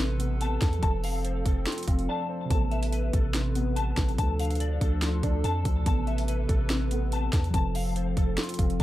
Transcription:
Already playing: 808-style bass A1, synth keys C3 B3 A4, analog synth pad C3 A4 B4, clean electric guitar C4 A4 B4 E5 A5
0.18 synth keys C3 B3, clean electric guitar B3, closed hi-hat
0.22 synth keys A4
0.41 clean electric guitar A5, closed hi-hat
0.62 808-style bass E2, kick, snare, closed hi-hat
0.73 closed hi-hat
0.78 synth keys F3, clean electric guitar A5
0.83 808-style bass F1, analog synth pad F3 C4, synth keys C4, kick, closed hi-hat
0.88 synth keys A4
1.04 clean electric guitar F5, open hi-hat
1.25 clean electric guitar C5, closed hi-hat
1.46 808-style bass F1, clean electric guitar A4, kick, closed hi-hat
1.67 clean electric guitar F4, snare, closed hi-hat
1.72 closed hi-hat
1.78 closed hi-hat
1.83 closed hi-hat
1.87 808-style bass F1, clean electric guitar C4, synth keys F5, kick, closed hi-hat
1.99 closed hi-hat
2.09 synth keys D5, clean electric guitar A5
2.29 synth keys C5
2.45 synth keys C3
2.50 808-style bass A1, analog synth pad C3 B4, synth keys B3, clean electric guitar A5, kick, closed hi-hat
2.55 synth keys A4
2.71 clean electric guitar E5, closed hi-hat
2.83 closed hi-hat
2.92 clean electric guitar B4, closed hi-hat
3.13 808-style bass A1, clean electric guitar A4, kick, closed hi-hat
3.34 clean electric guitar C4, snare, closed hi-hat
3.55 clean electric guitar B3, closed hi-hat
3.76 clean electric guitar A5, closed hi-hat
3.96 808-style bass A1, synth keys C3 B3, kick, snare, closed hi-hat
4.00 synth keys A4
4.09 closed hi-hat
4.14 synth keys F3
4.18 808-style bass D2, analog synth pad F3 D4 A4, synth keys D4, clean electric guitar A5, kick, closed hi-hat
4.23 synth keys A4
4.39 clean electric guitar F5, closed hi-hat, open hi-hat
4.45 closed hi-hat
4.50 closed hi-hat
4.55 closed hi-hat
4.60 clean electric guitar D5, closed hi-hat
4.81 808-style bass D2, clean electric guitar A4, kick, closed hi-hat
5.02 clean electric guitar F4, snare, closed hi-hat
5.23 808-style bass D2, clean electric guitar D4, synth keys D5, kick, closed hi-hat
5.44 808-style bass F2, clean electric guitar A5, synth keys A5, closed hi-hat
5.63 808-style bass D2, synth keys F3 D4, kick, closed hi-hat
5.67 synth keys A4
5.82 808-style bass A1, synth keys C3, analog synth pad C3 B4, kick, closed hi-hat
5.87 synth keys B3, clean electric guitar A5
5.91 synth keys A4
6.07 clean electric guitar E5, closed hi-hat
6.18 closed hi-hat
6.28 clean electric guitar B4, closed hi-hat
6.48 808-style bass A1, clean electric guitar A4, kick, closed hi-hat
6.69 clean electric guitar C4, snare, closed hi-hat
6.89 synth keys C3 B3, clean electric guitar B3, closed hi-hat
6.94 synth keys A4
7.12 clean electric guitar A5, closed hi-hat
7.33 808-style bass E2, kick, snare, closed hi-hat
7.44 closed hi-hat
7.50 synth keys F3, clean electric guitar A5
7.54 808-style bass F1, analog synth pad F3 C4 A4, synth keys C4, kick, closed hi-hat
7.59 synth keys A4
7.75 clean electric guitar F5, open hi-hat
7.96 clean electric guitar C5, closed hi-hat
8.17 808-style bass F1, clean electric guitar A4, kick, closed hi-hat
8.38 clean electric guitar F4, snare, closed hi-hat
8.43 closed hi-hat
8.49 closed hi-hat
8.54 closed hi-hat
8.58 808-style bass F1, clean electric guitar C4, synth keys F5, kick, closed hi-hat
8.70 closed hi-hat

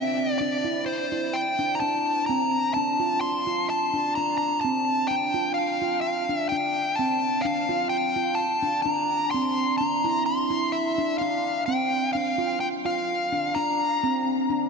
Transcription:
Already playing: handpan C4, lead electric guitar E5
0.38 handpan D4, lead electric guitar D5
0.65 handpan E4
0.86 lead electric guitar C5
1.12 handpan E4
1.33 lead electric guitar G5
1.59 handpan D4
1.75 lead electric guitar A#5
1.80 handpan D4, lead electric guitar A5
2.26 handpan C4, lead electric guitar A#5
2.74 handpan D4, lead electric guitar A5
3.00 handpan F4
3.21 lead electric guitar C6
3.47 handpan F4
3.70 lead electric guitar A5
3.94 handpan D4
4.15 handpan D4, lead electric guitar A#5
4.38 lead electric guitar A#5
4.61 handpan C4, lead electric guitar A5
5.08 handpan D4, lead electric guitar G5
5.34 handpan F4
5.54 lead electric guitar F5
5.82 handpan F4
6.01 lead electric guitar F5
6.29 handpan D4
6.38 lead electric guitar E5
6.49 handpan D4, lead electric guitar G5
6.96 handpan C4, lead electric guitar A5
7.42 handpan D4, lead electric guitar F5
7.69 handpan F4
7.89 lead electric guitar G5
8.16 handpan F4
8.35 lead electric guitar A5
8.63 handpan D4
8.82 handpan D4, lead electric guitar A#5
9.31 handpan C4, lead electric guitar C6
9.78 handpan D4, lead electric guitar A#5
10.05 handpan E4
10.26 lead electric guitar C6
10.50 handpan E4
10.72 lead electric guitar E5
10.98 handpan D4
11.18 handpan D4, lead electric guitar F5
11.66 handpan C4, lead electric guitar G5
12.13 handpan D4, lead electric guitar F5
12.38 handpan F4
12.60 lead electric guitar G5
12.85 handpan F4, lead electric guitar F5
13.33 handpan D4
13.55 handpan D4, lead electric guitar A#5
14.04 handpan C4
14.50 handpan D4

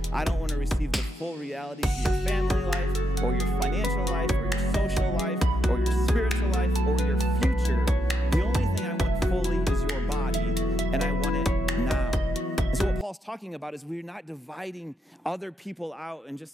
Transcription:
Already playing: 808-style bass E1, ambient pad E3 B3 D#4 F#4 G#4
0.04 closed hi-hat
0.26 808-style bass E1, kick, closed hi-hat
0.49 closed hi-hat
0.71 808-style bass E1, kick, closed hi-hat
0.94 kick, snare
1.83 808-style bass F#1, ambient pad E3 F#3 A3 C#4 F#4, synth keys F#5, kick, closed hi-hat, crash
2.05 808-style bass F#1, clean electric guitar F#4, kick, closed hi-hat
2.28 synth keys F#4, closed hi-hat
2.50 808-style bass F#1, clean electric guitar G#4, kick, closed hi-hat
2.73 finger snap, closed hi-hat
2.95 clean electric guitar A4, closed hi-hat
3.17 synth keys F#5, closed hi-hat
3.40 synth keys G#4, closed hi-hat
3.62 synth keys F#5, closed hi-hat
3.84 clean electric guitar B4, closed hi-hat
4.07 synth keys F#4, closed hi-hat
4.29 808-style bass F#1, clean electric guitar C#5, kick, closed hi-hat
4.52 finger snap, closed hi-hat
4.74 808-style bass F#1, clean electric guitar D#5, kick, closed hi-hat
4.96 808-style bass F#1, synth keys F#5, kick, closed hi-hat
5.19 synth keys G#4, closed hi-hat
5.41 808-style bass B1, ambient pad F#3 B3, synth keys B5, kick, closed hi-hat
5.64 808-style bass B1, clean electric guitar F#4, kick, closed hi-hat
5.86 synth keys E4, closed hi-hat
6.08 808-style bass B1, clean electric guitar G#4, kick, closed hi-hat
6.31 finger snap, closed hi-hat
6.53 clean electric guitar A4, closed hi-hat
6.76 synth keys A5, closed hi-hat
6.99 synth keys B4, closed hi-hat
7.20 ambient pad C#4, synth keys A5, closed hi-hat
7.42 808-style bass B1, clean electric guitar B4, kick, closed hi-hat
7.65 synth keys E4, closed hi-hat
7.87 808-style bass B1, clean electric guitar C#5, kick, closed hi-hat
8.10 finger snap, closed hi-hat
8.32 808-style bass B1, clean electric guitar B4, kick, closed hi-hat
8.55 808-style bass F#2, synth keys A5, kick, closed hi-hat
8.78 synth keys B4, closed hi-hat
9.00 808-style bass E1, ambient pad E3 B3 E4, synth keys E5, kick, closed hi-hat
9.22 808-style bass E1, clean electric guitar F#4, kick, closed hi-hat
9.44 synth keys E4, closed hi-hat
9.67 808-style bass E1, clean electric guitar G#4, kick, closed hi-hat
9.89 finger snap, closed hi-hat
10.11 clean electric guitar A4, closed hi-hat
10.34 synth keys E5, closed hi-hat
10.56 synth keys F#4, closed hi-hat
10.79 synth keys E5, closed hi-hat
11.01 clean electric guitar B4, closed hi-hat
11.24 synth keys E4, closed hi-hat
11.46 808-style bass E1, clean electric guitar C#5, kick, closed hi-hat
11.68 finger snap, closed hi-hat
11.90 808-style bass E1, clean electric guitar D#5, kick, closed hi-hat
12.13 808-style bass E1, synth keys D#5, kick, closed hi-hat
12.36 synth keys F#4, closed hi-hat
12.58 808-style bass E1, ambient pad E4, synth keys E5, kick, closed hi-hat
12.80 808-style bass E1, clean electric guitar F#4, kick, closed hi-hat

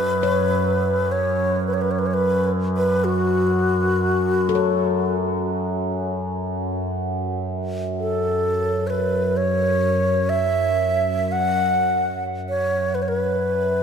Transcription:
Already playing: synth drone F#2, xiao B4
0.23 handpan C#5
1.12 xiao C#5
1.67 xiao B4
1.74 xiao C#5
1.81 xiao B4
1.91 xiao C#5
1.99 xiao B4
2.06 xiao C#5
2.14 xiao B4
2.77 xiao B4
3.04 xiao F#4
4.49 handpan A4
4.55 handpan C#5
8.00 xiao A4
8.87 xiao B4 C#5
9.37 xiao C#5
10.29 xiao E5
11.32 xiao F#5
11.61 synth drone F#2
12.49 xiao C#5
12.95 xiao B4
13.02 xiao C#5
13.08 xiao B4

